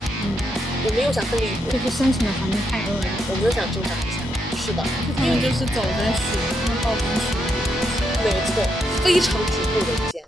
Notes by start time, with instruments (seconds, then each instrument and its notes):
0.06 fingered electric bass A1, distorted electric guitar A2, kick
0.22 fingered electric bass E1, distorted electric guitar E2, crash
0.39 fingered electric bass G#1, distorted electric guitar G#2, kick
0.54 fingered electric bass F1, distorted electric guitar F2, snare, crash
0.88 fingered electric bass E1, distorted electric guitar E2, kick, crash
1.04 fingered electric bass E1, distorted electric guitar E2
1.21 fingered electric bass G#1, distorted electric guitar G#2, snare, crash
1.38 fingered electric bass A1, distorted electric guitar A2, kick
1.54 fingered electric bass E1, distorted electric guitar E2, crash
1.70 fingered electric bass G#1, distorted electric guitar G#2, kick
1.87 fingered electric bass E1, distorted electric guitar E2, snare, crash
2.03 fingered electric bass E1, distorted electric guitar E2
2.20 fingered electric bass E1, distorted electric guitar E2, kick, crash
2.35 fingered electric bass E1, distorted electric guitar E2
2.51 fingered electric bass G#1, distorted electric guitar G#2, snare, crash
2.69 fingered electric bass A1, distorted electric guitar A2, kick
2.85 fingered electric bass E1, distorted electric guitar E2, crash
3.02 fingered electric bass G#1, distorted electric guitar G#2, kick
3.18 fingered electric bass E1, distorted electric guitar E2, snare, crash
3.35 fingered electric bass E1, distorted electric guitar E2
3.51 fingered electric bass E1, distorted electric guitar E2, kick, crash
3.67 fingered electric bass E1, distorted electric guitar E2
3.83 fingered electric bass G#1, distorted electric guitar G#2, snare, crash
4.01 fingered electric bass A1, distorted electric guitar A2, kick
4.17 fingered electric bass E1, distorted electric guitar E2, crash
4.33 fingered electric bass G#1, distorted electric guitar G#2, kick
4.50 fingered electric bass E1, distorted electric guitar E2, snare, crash
4.67 fingered electric bass E1, distorted electric guitar E2
4.84 fingered electric bass E1, distorted electric guitar E2, snare
5.00 fingered electric bass E1, distorted electric guitar E2
5.17 fingered electric bass G#1, distorted electric guitar G#2, high tom
5.33 fingered electric bass A1, distorted electric guitar A2, high tom
5.50 fingered electric bass E1, distorted electric guitar E2, mid tom
5.68 fingered electric bass G#1, distorted electric guitar G#2, kick
5.83 fingered electric bass F1, distorted electric guitar F2, lead electric guitar B4 E5, floor tom
6.00 floor tom
6.16 fingered electric bass E1, distorted electric guitar E2 B2 E3 G#3 B3 E4, lead electric guitar G#4 B4, kick, crash
6.25 distorted electric guitar B3 E4
6.33 fingered electric bass E1, distorted electric guitar B3 E4, kick, ride
6.40 distorted electric guitar B3 E4
6.48 fingered electric bass E1, distorted electric guitar B3 E4, lead electric guitar G#4 C5, snare, ride
6.55 distorted electric guitar B3 E4
6.63 fingered electric bass E1, distorted electric guitar G#3 B3 E4, lead electric guitar G#4, kick, ride
6.68 distorted electric guitar E3 B3, lead electric guitar B4
6.72 distorted electric guitar E4
6.78 distorted electric guitar B3 E4
6.83 fingered electric bass E1, distorted electric guitar B3, kick, ride
6.87 distorted electric guitar E4
6.93 distorted electric guitar B3 E4
7.00 fingered electric bass E1, distorted electric guitar B3 E4, kick, ride
7.08 distorted electric guitar B3 E4
7.15 fingered electric bass E1, distorted electric guitar B3 E4, snare, ride
7.24 distorted electric guitar B3 E4
7.31 fingered electric bass E1, distorted electric guitar B3 E4, lead electric guitar G#4 B4, kick, ride
7.39 distorted electric guitar B3 E4
7.47 fingered electric bass E1, distorted electric guitar E2 B2 E3 G#3 B3 E4, kick, ride
7.56 distorted electric guitar B3 E4
7.63 fingered electric bass E1, distorted electric guitar B3 E4, kick, ride
7.71 distorted electric guitar B3 E4
7.80 fingered electric bass E1, distorted electric guitar B3 E4, snare, ride
7.87 distorted electric guitar B3 E4
7.94 distorted electric guitar B3 E4
7.98 fingered electric bass E1, distorted electric guitar E3 G#3 B3, lead electric guitar B4 D5, kick, ride
8.03 distorted electric guitar E4
8.09 distorted electric guitar B3 E4
8.15 fingered electric bass E1, lead electric guitar B4 E5, kick, ride
8.19 distorted electric guitar B3 E4
8.26 distorted electric guitar B3 E4
8.31 fingered electric bass E1, distorted electric guitar B3 E4, kick, ride
8.41 distorted electric guitar B3 E4
8.47 fingered electric bass G#1, distorted electric guitar B3 E4, lead electric guitar B4 E5, snare, ride
8.57 distorted electric guitar B3 E4
8.64 distorted electric guitar B3 E4, kick, ride
8.72 distorted electric guitar B3 E4
8.80 fingered electric bass F1, distorted electric guitar D3 F3 A3 D4 F4, lead electric guitar F4 A4, kick, ride
8.88 distorted electric guitar D4 F4
8.95 fingered electric bass F1, distorted electric guitar D4 F4, kick, ride
9.03 distorted electric guitar D4 F4
9.10 fingered electric bass F1, distorted electric guitar D4 F4
9.14 lead electric guitar F4 B4, snare, ride
9.19 distorted electric guitar D4 F4
9.27 distorted electric guitar D4 F4
9.31 fingered electric bass F1, distorted electric guitar F3 A3 D4 F4, lead electric guitar F4 A4, kick, ride
9.42 distorted electric guitar D4 F4
9.48 fingered electric bass F1, distorted electric guitar D4 F4, kick, ride
9.57 distorted electric guitar D4 F4
9.64 fingered electric bass F1, distorted electric guitar D4 F4, kick, ride
9.73 distorted electric guitar D4 F4
9.80 fingered electric bass F1, distorted electric guitar D4 F4, snare, ride
9.88 distorted electric guitar D4 F4
9.96 fingered electric bass F1, distorted electric guitar D4 F4, lead electric guitar F4 A4, kick, ride
10.04 distorted electric guitar D4 F4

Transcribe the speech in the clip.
嗯，我们又想奋力一搏就，是生存的环境太恶劣。我们又想挣扎一下，是的，就他因为们就是走在雪那暴风雪里的那些人。没错，非常举步维艰。